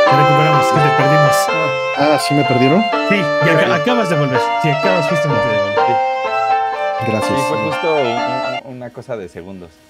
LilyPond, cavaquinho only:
\new Staff \with { instrumentName = "Cavaquinho" } { \time 3/4 \key c \major \tempo 4 = 126 <e' g' c'' e''>4 <e' g' c'' e''>8 <g' c'' e''>8 <e' g' c'' e''>8 <g' c'' e''>8 | \key f \major <f' a' c'' f''>4 <f' a' c'' f''>4 <f' a' c'' f''>4 | <d' a' d'' f''>4 <d' a' d'' f''>8 <a' d'' f''>8 <d' a' d'' f''>8 <a' d'' f''>8 | <d' bes' d'' f''>4 <d' bes' d'' f''>8 <bes' d'' f''>8 <d' bes' d'' f''>4 |
<bes' c'' f'' g''>4 <a' c'' e'' g''>8 <c'' e'' g''>8 <a' c'' e'' g''>4 | <d' d'' f'' a''>4 <d' d'' f'' a''>8 <d'' f'' a''>8 <d' d'' f'' a''>8 <d'' f'' a''>8 | }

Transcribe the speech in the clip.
te recuperamos. Que te perdimos. Ah, Ah, ¿sí me perdieron? Sí, ya ac- acabas de volver. Sí, acabas justamente Ya. de volver. Gracias. Sí, fue justo un- un- una cosa de segundos.